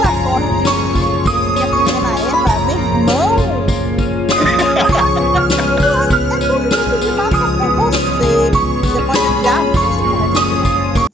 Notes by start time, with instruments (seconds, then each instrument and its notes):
Already playing: clean electric guitar C#4, ambient pad G#4 C#5
0.04 picked electric bass F#1, ambient pad F3 F4, clean electric guitar F3 F4, synth bell A#5, kick, floor tom, tambourine
0.35 clean electric guitar A#3
0.50 picked electric bass F#1, floor tom
0.65 clean electric guitar C#4, synth bell C#6, snare, tambourine
0.95 picked electric bass F#1, clean electric guitar F4, kick, floor tom, tambourine
1.25 picked electric bass F#1, clean electric guitar A#3, synth bell D#6, kick, floor tom, tambourine
1.56 clean electric guitar C#4, tambourine
1.71 synth bell C#6, floor tom
1.86 clean electric guitar F4, snare, tambourine
2.02 floor tom
2.17 clean electric guitar C#4, tambourine
2.34 synth bell B5
2.46 picked electric bass F#1, clean electric guitar F3 F4, synth bell A#5, kick, floor tom, tambourine
2.77 clean electric guitar A#3
2.92 picked electric bass F#1, floor tom
3.08 clean electric guitar C#4, snare, tambourine
3.38 picked electric bass F#1, clean electric guitar F4, kick, floor tom, tambourine
3.68 picked electric bass F#1, clean electric guitar A#3, kick, floor tom, tambourine
3.98 clean electric guitar C#4, kick, tambourine
4.29 clean electric guitar F4, synth bell D#6, snare, tambourine
4.44 floor tom
4.59 clean electric guitar C#4, tambourine
4.84 synth bell D#6
4.89 picked electric bass C#2, clean electric guitar F3 G#4, ambient pad G#3 B4, synth bell C#6, kick, floor tom, tambourine
5.20 clean electric guitar B3
5.35 picked electric bass C#2, synth bell F6, floor tom
5.50 clean electric guitar C#4, snare, tambourine
5.80 picked electric bass C#2, clean electric guitar G#4, synth bell F#6, kick, floor tom, tambourine
6.10 picked electric bass C#2, clean electric guitar B3, synth bell F6, kick, floor tom, tambourine
6.41 clean electric guitar C#4, tambourine
6.71 clean electric guitar G#4, synth bell F6, snare, tambourine
6.86 floor tom
7.01 clean electric guitar B3, tambourine
7.17 clean electric guitar C#4
7.31 picked electric bass C#2, clean electric guitar F3 G#4, ambient pad G#4, synth bell D#6, kick, floor tom, tambourine
7.63 clean electric guitar B3
7.77 picked electric bass C#2, floor tom
7.92 clean electric guitar C#4, snare, tambourine
8.23 picked electric bass C#2, clean electric guitar G#4, floor tom, tambourine
8.53 picked electric bass C#2, clean electric guitar B3, synth bell C#6, kick, floor tom, tambourine
8.83 clean electric guitar B3, kick, tambourine
8.98 clean electric guitar C#4, floor tom
9.14 clean electric guitar G#4, synth bell B5, snare, tambourine
9.29 floor tom
9.44 clean electric guitar C#4, synth bell B5, tambourine
9.74 picked electric bass F#1, ambient pad F3 C#5, clean electric guitar F3 F4, synth bell C#6, kick, floor tom, tambourine
10.05 clean electric guitar A#3
10.20 picked electric bass F#1, floor tom
10.35 clean electric guitar C#4, synth bell D#6, snare, tambourine
10.65 picked electric bass F#1, clean electric guitar F4, kick, floor tom, tambourine
10.95 picked electric bass F#1, clean electric guitar A#3, synth bell C#6, kick, floor tom, tambourine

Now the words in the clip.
acordes de, de, Minha Pequena Eva, meu irmão. é movimento de massa por você. Você pode odiar a música o resto do ano.